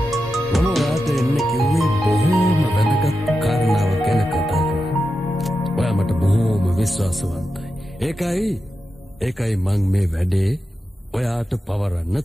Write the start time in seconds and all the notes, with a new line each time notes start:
Already playing: A#2 C#3 A#3 F4 C#5 A#5
0.13 A#2 C#6, closed hi-hat
0.34 A#2 D#6, closed hi-hat
0.55 A#3, kick, closed hi-hat
0.66 C#6
0.76 A#2, snare, closed hi-hat
0.97 A#2, closed hi-hat
1.07 closed hi-hat
1.18 A#2, closed hi-hat
1.39 A#3 A#5, closed hi-hat
1.59 G#2 D#3 C4 G#4 D#5 G#5
1.81 G#2 C6
2.02 G#2 G#5
2.23 G#3
2.33 A#5
2.44 G#2
2.65 G#2
2.86 G#2 G#5
3.07 G#3
3.27 D#3 A#3 F#4 D#5
3.48 D#3 F#5
3.69 D#3 G#5
3.90 A#3
4.01 F#5
4.11 D#3
4.32 D#3 G#5
4.53 D#3 A#5
4.74 A#3
4.89 C#3 F3
4.95 C#3 A#3 F4 C#5 A#5
5.01 C#4